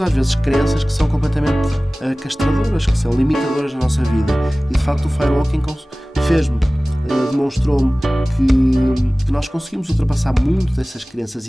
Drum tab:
HH |xxxxxxxxxxxxxxox|xxxxxxxxxxxxxxox|xxxxxxxxxxxxxxox|
SD |----r--r----r---|----r-------r---|----r-------r---|
BD |----o-------o---|----o-------o---|----o-------o---|